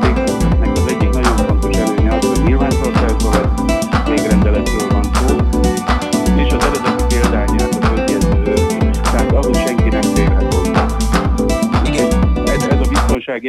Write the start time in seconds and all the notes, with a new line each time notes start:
Already playing: B5
0.03 A1 A3 C4 G5 D6, kick, clap, high conga
0.16 C4
0.27 A3 C4 D4 G4 B4, open hi-hat, muted conga
0.40 A1 E3, closed hi-hat, high conga, low conga
0.51 kick, muted conga
0.65 A3 C4 D4 G4 B4
0.76 E2 A4, open hi-hat, muted conga
0.89 A3, closed hi-hat
1.01 A3 C4 D4 G4 B4, kick, muted conga, high conga
1.13 A1, closed hi-hat
1.25 clap, open hi-hat, high conga
1.38 A3 C4 D4 G4 B4, closed hi-hat, muted conga
1.49 A1, kick
1.62 A3 C4 D4 G4 B4, closed hi-hat, muted conga
1.74 E4, open hi-hat, high conga, low conga
1.86 closed hi-hat, muted conga
1.98 A1 A3, kick, high conga
2.11 C4
2.22 A3 C4 D4 G4 B4, open hi-hat, muted conga
2.35 A1 E3, closed hi-hat, high conga
2.47 kick, muted conga
2.60 A3 C4 D4 G4 B4
2.71 E2 A4, kick, open hi-hat, muted conga
2.84 A3, closed hi-hat
2.95 A3 C4 D4 G4 B4, kick, clap, muted conga, high conga
3.09 A1, closed hi-hat
3.20 open hi-hat, high conga
3.33 A3 C4 D4 G4 B4, clap, closed hi-hat, muted conga, low conga
3.44 A1, kick, high conga
3.57 A3 C4 D4 G4 B4, closed hi-hat, muted conga
3.69 E4, open hi-hat
3.82 closed hi-hat, muted conga, high conga
3.93 B1 B3 B4 F#5 A5, kick, clap, high conga
4.06 D4
4.17 A3 B3 D4 E4 F#4 B4, open hi-hat, muted conga
4.30 B1 F#3, closed hi-hat, high conga, low conga
4.42 kick, muted conga
4.55 A3 B3 D4 F#4 B4
4.66 F#1 B4, open hi-hat, muted conga
4.79 B3, closed hi-hat
4.90 A3 B3 D4 F#4 B4, kick, muted conga, high conga
5.04 B1, closed hi-hat
5.15 clap, open hi-hat, high conga
5.28 A3 B3 D4 F#4 B4, closed hi-hat, muted conga
5.39 B1, kick
5.53 A3 B3 D4 F#4 B4, closed hi-hat, muted conga
5.64 F#4, open hi-hat, high conga, low conga
5.77 closed hi-hat, muted conga
5.88 B1 B3, clap, high conga
6.02 D4, closed hi-hat
6.13 A3 B3 D4 E4 F#4 B4, open hi-hat, muted conga
6.26 B1 F#3, closed hi-hat, high conga, low conga
6.37 muted conga
6.50 A3 B3 D4 F#4 B4, closed hi-hat
6.61 F#1 B4, clap, open hi-hat, muted conga
6.75 B3, closed hi-hat
6.86 A3 B3 D4 F#4 B4, clap, muted conga, high conga
6.99 B1, closed hi-hat
7.11 open hi-hat, high conga
7.23 A3 B3 D4 F#4 B4, clap, closed hi-hat, muted conga, low conga
7.35 A1, high conga
7.48 A3 B3 D4 F#4 B4, closed hi-hat, muted conga
7.59 F#4, open hi-hat
7.71 closed hi-hat, muted conga, high conga, low conga
7.83 A1 A3 C4 G5 B5 D6, kick, clap, high conga
7.97 C4
8.08 A3 C4 D4 G4 B4, open hi-hat, muted conga
8.21 A1 E3, closed hi-hat, high conga, low conga
8.32 kick, muted conga
8.46 A3 C4 D4 G4 B4
8.57 E2 A4, open hi-hat, muted conga
8.70 A3, closed hi-hat
8.81 A3 C4 D4 G4 B4, kick, muted conga, high conga
8.94 A1, closed hi-hat
9.05 clap, open hi-hat, high conga
9.18 A3 C4 D4 G4 B4, closed hi-hat, muted conga
9.30 A1, kick
9.43 A3 C4 D4 G4 B4, closed hi-hat, muted conga
9.53 E4, open hi-hat, high conga, low conga
9.67 closed hi-hat, muted conga
9.78 A1 A3, kick, high conga
9.92 C4
10.02 A3 C4 D4 G4 B4, open hi-hat, muted conga
10.15 A1 E3, closed hi-hat, high conga
10.27 kick, muted conga
10.40 A3 C4 D4 G4 B4
10.51 E2 A4, kick, open hi-hat, muted conga
10.65 A3, closed hi-hat
10.76 A3 C4 D4 G4 B4, kick, clap, muted conga, high conga
10.89 A1, closed hi-hat
11.00 open hi-hat, high conga
11.13 A3 C4 D4 G4 B4, clap, closed hi-hat, muted conga, low conga
11.25 A1, kick, high conga
11.38 A3 C4 D4 G4 B4, closed hi-hat, muted conga
11.49 E4, open hi-hat
11.62 closed hi-hat, muted conga, high conga
11.72 B1 B3 B4 F#5 A5, kick, clap, high conga
11.87 D4
11.98 A3 B3 D4 E4 F#4 B4, open hi-hat, muted conga
12.11 B1 F#3, closed hi-hat, high conga, low conga
12.23 kick, muted conga
12.36 A3 B3 D4 F#4 B4
12.47 F#1 B4, open hi-hat, muted conga
12.60 B3, closed hi-hat
12.71 A3 B3 D4 F#4 B4, kick, muted conga, high conga
12.85 B1, closed hi-hat
12.95 clap, open hi-hat, high conga
13.09 A3 B3 D4 F#4 B4, closed hi-hat, muted conga